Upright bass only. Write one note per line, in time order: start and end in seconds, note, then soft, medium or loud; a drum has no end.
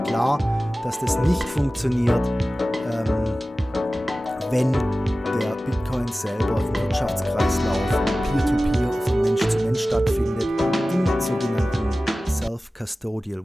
0.40 0.68 A1 medium
1.08 muted upright bass stroke soft
1.25 1.38 C#2 medium
1.76 2.02 A1 medium
2.08 2.50 B1 loud
3.07 3.34 C#2 medium
3.75 muted upright bass stroke soft
3.94 4.06 D#2 medium
4.75 5.16 G1 loud
5.73 6.01 G1 medium
6.41 muted upright bass stroke soft
6.58 6.71 B1 medium
6.76 6.90 G1 medium
7.09 7.36 F#1 medium
7.41 8.70 E1 loud
9.42 9.68 A1 medium
9.94 10.06 B1 medium
10.08 10.22 C#2 loud
10.43 muted upright bass stroke soft
10.60 11.37 C#3 loud
11.75 12.02 C#2 medium
12.27 12.39 D2 medium
12.42 12.48 A1 medium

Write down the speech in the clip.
klar, dass das nicht funktioniert, ähm, wenn der Bitcoin selber im Wirtschaftskreislauf peer-to-peer -peer von Mensch zu Mensch stattfindet, in sogenannten Self-Custodial